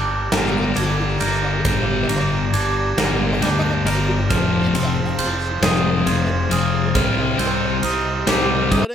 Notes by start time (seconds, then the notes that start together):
Already playing: G1 G2 A#3 D4 G4 D5 A#5 D6 G6
0.32 G1 G2 D3 G3 A#4, snare, ride
0.76 G1 G2 D3 D4 G#6, ride
1.20 G1 G2 D3 A#4 G6, ride
1.64 G1 G2 D3 G3 G6, kick, ride
2.09 G1 G2 D3 A#3 A#6, ride
2.53 G1 D4 G#6, ride
2.97 G1 G2 D3 G3 A#4 A#6, snare, ride
3.41 D2 G2 D3 D4 G6, ride
3.85 G1 G2 D3 A#4, ride
4.30 F1 F2 C3 F3 G#4 C5 F5 C6 F6, kick, ride
4.73 F1 F2 C3 C4, ride
5.17 F1 F4 G6, ride
5.61 F1 F2 C3 F3 G#4, snare, ride
6.06 F1 F2 C3 F4 G#6, ride
6.50 F1 F2 C3 G#4 F6, ride
6.95 C2 C3 G3 C4 G4 D#5 F6, kick, ride
7.38 C2 C3 G3 C4 G6, ride
7.83 C2 D#4 F6, ride
8.27 C2 C3 G3 C4 G4 G6, snare, ride
8.71 G2 C3 G3 D#4 D#6, kick, ride